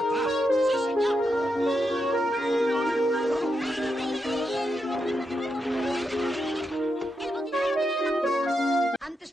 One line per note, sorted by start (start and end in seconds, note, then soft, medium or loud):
0.00 0.41 D#4 medium
0.00 0.41 G#4 medium
0.00 0.45 A#4 medium
0.00 0.41 A#4 medium
0.25 0.47 C#5 loud
0.49 0.68 D#4 loud
0.49 0.68 G#4 medium
0.49 0.73 C5 loud
0.49 0.68 C5 loud
0.72 1.01 C#4 medium
0.72 1.01 F4 medium
0.72 0.94 A#4 loud
0.72 1.01 A#4 medium
0.95 1.20 G#4 medium
1.08 1.46 C#4 medium
1.08 1.46 F4 medium
1.08 1.46 A#4 medium
1.19 1.67 A#4 loud
1.54 1.83 C#4 medium
1.54 1.83 F4 medium
1.54 1.83 A#4 medium
1.66 2.14 C#5 loud
1.90 2.28 C#4 medium
1.90 2.28 F4 medium
1.90 2.28 A#4 medium
2.13 2.58 A#4 medium
2.36 2.56 C#4 medium
2.36 2.56 F4 medium
2.36 2.56 A#4 medium
2.59 2.89 C4 medium
2.59 2.89 D#4 medium
2.59 2.89 G4 medium
2.59 3.49 A#4 loud
2.95 3.33 C4 medium
2.95 3.33 D#4 medium
2.95 3.33 G4 medium
3.42 3.71 C4 medium
3.42 3.71 D#4 medium
3.42 3.71 G4 loud
3.77 4.15 C4 medium
3.77 4.15 D#4 medium
3.77 4.15 G4 loud
4.24 4.43 C4 medium
4.24 4.43 D#4 medium
4.24 4.43 A#4 loud
4.47 4.76 C4 medium
4.47 4.76 F4 medium
4.47 4.76 G#4 loud
4.82 5.21 C4 medium
4.82 5.21 F4 medium
4.82 5.21 G#4 loud
5.29 5.58 C4 medium
5.29 5.58 F4 medium
5.29 5.58 G#4 loud
5.64 6.03 C4 medium
5.64 6.03 F4 medium
5.64 6.03 G#4 loud
6.11 6.31 C4 medium
6.11 6.31 F4 medium
6.11 6.31 G#4 loud
6.35 6.64 D#4 medium
6.35 6.64 F4 medium
6.35 6.64 G4 loud
6.70 7.09 D#4 medium
6.70 7.09 F4 medium
6.70 7.09 A#4 loud
7.17 7.46 D#4 medium
7.17 7.46 F4 medium
7.17 7.46 G4 loud
7.52 7.91 D#4 medium
7.52 7.91 F4 medium
7.52 7.91 G4 loud
7.52 7.74 C#5 medium
7.76 8.24 D#5 loud
7.99 8.18 D#4 medium
7.99 8.18 F4 medium
7.99 8.18 G4 loud
8.22 8.51 A#3 medium
8.22 8.51 C#4 medium
8.22 8.51 F4 medium
8.22 8.51 A#4 medium
8.22 8.47 C#5 loud
8.46 8.94 F5 loud
8.57 8.86 A#3 medium
8.57 8.86 C#4 medium
8.57 8.86 F4 medium
8.57 8.86 A#4 medium
8.93 8.96 A#3 medium
8.93 8.96 C#4 medium
8.93 8.96 F4 medium
8.93 8.96 A#4 medium